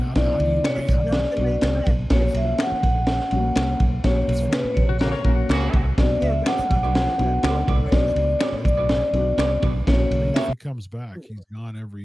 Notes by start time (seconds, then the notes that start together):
0.15 B1 B3 D4 E4 D5, kick, snare, ride
0.40 C#2, ride
0.64 C#5, finger snap, snare, ride
0.77 muted fingered electric bass stroke
0.88 B1 D5, kick, ride
1.12 snare, ride
1.25 snare
1.37 B1 B3 D4 F#4, ride
1.61 C2, finger snap, snare, ride
1.86 B1, kick, ride
2.10 A#1 A#3 C#4 F#4 C#5, kick, snare, ride
2.34 B1 E5, ride
2.58 F#5, finger snap, snare, ride
2.72 muted fingered electric bass stroke
2.83 A#1, kick, ride
3.07 snare, ride
3.11 F#5
3.20 snare
3.31 A#1 G3 C#4 F#4, ride
3.38 A#3
3.55 C2, finger snap, snare, ride
3.80 B1, kick, ride
4.04 A#1 A#3 C#4 F#4 C#5, kick, snare, ride
4.28 B1, ride
4.51 B4, finger snap, snare, ride
4.64 muted fingered electric bass stroke
4.74 A#1 C#5, kick, ride
4.89 F#4
5.01 C#3 A#3 F#4 A#4, snare, ride
5.12 A#4 C#5, snare
5.24 A#1 C#3 A#3 C#4 F#4 A#4, kick, ride
5.35 F#4
5.49 C#2 C#3 A#3 F#4, finger snap, snare, ride
5.73 C2, kick, ride
5.98 B1 B3 C#4 F#4 D5, kick, snare, ride
6.04 D4
6.22 C#2 E5, ride
6.46 D4 F#4 B4 D5 F#5, finger snap, snare, ride
6.59 muted fingered electric bass stroke
6.70 B1, kick, ride
6.83 D4 F#4 B4 D5
6.95 F#5, snare, ride
7.08 snare
7.18 B1 B3 D4 F#4, ride
7.43 C#2 D4 F#4 B4 D5, finger snap, snare, ride
7.67 C2 D4 F#4 B4 D5, kick, ride
7.86 C#5
7.91 B1 B3 D4 F#4 D5, kick, snare, ride
8.16 C#2, ride
8.39 D4 F#4 B4 C#5 D5, finger snap, snare, ride
8.52 muted fingered electric bass stroke
8.64 B1 D5, kick, ride
8.77 D4 F#4 B4 D5
8.89 snare, ride
9.13 B1 B3 C#4 F#4, ride
9.20 D4
9.38 C2 D4 F#4 B4 D5, finger snap, snare, ride
9.62 B1 D4 F#4 B4 D5, kick, ride
9.87 A#1 A#3 C#4 E4 C#5, kick, snare, ride
9.93 F#4
10.11 B1, ride
10.34 C#4 F#4 A#4 C#5 E5, finger snap, snare, ride
10.48 muted fingered electric bass stroke